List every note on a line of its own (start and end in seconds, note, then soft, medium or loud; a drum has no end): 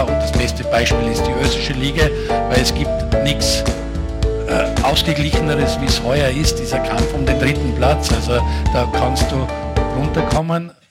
0.00 0.93 D3 medium
0.00 3.08 E3 medium
0.00 0.07 D4 medium
0.00 0.88 D4 medium
0.00 0.07 E4 medium
0.00 0.87 E4 medium
0.00 0.08 A4 medium
0.00 0.14 D5 loud
0.00 0.08 E5 medium
0.07 0.60 D2 loud
0.07 0.74 D4 medium
0.07 0.74 E4 medium
0.07 0.75 A4 medium
0.07 0.75 E5 medium
0.07 0.66 E5 loud
0.07 ride medium
0.21 snare soft
0.34 kick loud
0.34 snare loud
0.34 clap medium
0.34 ride medium
0.34 tambourine medium
0.49 floor tom medium
0.63 0.92 D5 medium
0.63 ride medium
0.77 floor tom medium
0.90 1.30 G1 loud
0.90 1.70 G2 medium
0.90 1.13 A#3 medium
0.90 3.10 A#3 medium
0.90 1.13 G4 medium
0.90 3.10 G4 medium
0.90 1.13 A4 medium
0.90 1.18 A#4 loud
0.90 1.13 D5 medium
0.90 kick loud
0.90 ride medium
1.04 ride soft
1.18 2.07 A#3 medium
1.18 2.08 G4 medium
1.18 2.05 A#4 medium
1.18 2.08 D5 medium
1.18 2.08 A5 medium
1.18 floor tom medium
1.18 ride medium
1.32 1.45 F1 medium
1.45 2.25 G1 loud
1.45 kick loud
1.45 snare loud
1.45 clap loud
1.45 ride medium
1.45 tambourine loud
1.73 ride medium
1.88 ride soft
2.02 2.15 A4 medium
2.02 kick loud
2.02 ride medium
2.29 2.55 G1 loud
2.29 2.96 A#3 medium
2.29 2.96 G4 medium
2.29 2.96 A4 medium
2.29 2.97 D5 medium
2.29 2.87 F5 loud
2.29 ride medium
2.56 2.83 A#1 loud
2.56 kick loud
2.56 snare loud
2.56 clap loud
2.56 ride medium
2.56 tambourine medium
2.71 floor tom medium
2.85 3.11 G1 medium
2.85 3.11 E5 loud
2.85 ride medium
2.98 floor tom medium
3.11 3.64 A1 loud
3.11 3.92 A2 medium
3.11 5.31 A3 medium
3.11 5.31 C#4 medium
3.11 3.35 C#4 medium
3.11 5.31 E4 medium
3.11 3.35 E4 medium
3.11 3.35 A4 medium
3.11 3.39 C#5 loud
3.11 3.35 E5 medium
3.11 kick loud
3.11 ride medium
3.25 ride soft
3.40 4.29 C#4 medium
3.40 4.29 E4 medium
3.40 4.29 A4 medium
3.40 4.27 C#5 loud
3.40 4.30 E5 medium
3.40 floor tom medium
3.40 ride medium
3.67 4.47 A1 loud
3.67 kick loud
3.67 snare loud
3.67 clap loud
3.67 ride medium
3.67 tambourine medium
3.95 floor tom medium
3.95 ride soft
4.09 ride soft
4.23 4.36 A4 medium
4.23 kick loud
4.23 ride medium
4.50 5.02 A1 loud
4.50 5.17 C#4 medium
4.50 5.17 E4 medium
4.50 5.17 A4 medium
4.50 5.18 E5 medium
4.50 5.08 E5 loud
4.50 ride medium
4.64 snare soft
4.77 kick loud
4.77 snare loud
4.77 clap medium
4.77 ride medium
4.77 tambourine medium
4.92 floor tom medium
5.06 5.35 D5 medium
5.06 ride medium
5.20 floor tom medium
5.33 5.72 E1 loud
5.33 6.12 E3 medium
5.33 7.25 G3 medium
5.33 5.55 A#3 medium
5.33 7.25 A#3 medium
5.33 7.25 E4 medium
5.33 5.56 E4 medium
5.33 5.56 G4 medium
5.33 6.41 A#4 loud
5.33 5.56 E5 medium
5.33 kick loud
5.33 ride medium
5.61 6.50 A#3 medium
5.61 6.50 E4 medium
5.61 6.51 G4 medium
5.61 6.51 E5 medium
5.61 floor tom medium
5.61 ride medium
5.76 5.88 F1 medium
5.88 6.68 E1 loud
5.88 kick loud
5.88 snare loud
5.88 clap loud
5.88 ride medium
5.88 tambourine loud
6.17 floor tom medium
6.17 ride medium
6.44 7.00 A#4 medium
6.44 kick loud
6.44 ride medium
6.71 6.98 E1 loud
6.71 7.27 A#3 medium
6.71 7.26 E4 medium
6.71 7.27 G4 medium
6.71 7.26 E5 medium
6.71 ride medium
6.99 7.25 G1 loud
6.99 7.13 A#4 medium
6.99 kick loud
6.99 snare loud
6.99 clap medium
6.99 ride medium
6.99 tambourine medium
7.14 floor tom medium
7.27 7.53 D2 loud
7.27 8.06 D3 medium
7.27 9.73 E3 medium
7.27 9.74 A3 medium
7.27 7.72 D4 medium
7.27 9.74 D4 medium
7.27 7.72 E4 medium
7.27 7.72 A4 medium
7.27 9.17 A4 medium
7.27 7.72 E5 medium
7.27 kick loud
7.27 crash medium
7.41 floor tom medium
7.55 8.07 D2 loud
7.55 ride medium
7.68 ride soft
7.82 8.71 D4 medium
7.82 8.71 E4 medium
7.82 8.71 A4 medium
7.82 8.71 G5 medium
7.82 floor tom medium
7.82 ride medium
8.10 8.89 D2 loud
8.10 kick loud
8.10 snare loud
8.10 clap loud
8.10 ride medium
8.10 tambourine loud
8.38 8.64 A#5 medium
8.38 floor tom medium
8.38 ride medium
8.52 ride soft
8.66 9.04 A5 medium
8.66 kick loud
8.66 ride medium
8.93 9.45 D2 loud
8.93 9.60 D4 medium
8.93 9.60 E4 medium
8.93 9.60 A4 medium
8.93 9.06 G5 loud
8.93 ride medium
9.07 9.20 G5 medium
9.20 9.47 E5 medium
9.20 kick loud
9.20 snare loud
9.20 clap loud
9.20 ride medium
9.20 tambourine medium
9.35 floor tom medium
9.49 9.74 D5 medium
9.49 ride medium
9.63 floor tom medium
9.76 10.15 G1 loud
9.76 10.38 G2 medium
9.76 10.38 G3 medium
9.76 10.09 A#3 medium
9.76 10.38 A#3 medium
9.76 10.10 G4 medium
9.76 10.10 A4 medium
9.76 10.38 A4 medium
9.76 10.10 D5 medium
9.76 kick loud
9.76 ride medium
9.90 ride soft
10.04 floor tom medium
10.04 ride soft
10.18 10.31 F1 loud
10.18 10.38 A#3 medium
10.18 10.38 G4 medium
10.18 10.38 A4 medium
10.18 10.38 D5 loud
10.31 10.38 G1 loud
10.31 kick loud
10.31 snare loud
10.31 clap loud
10.31 ride medium
10.31 tambourine medium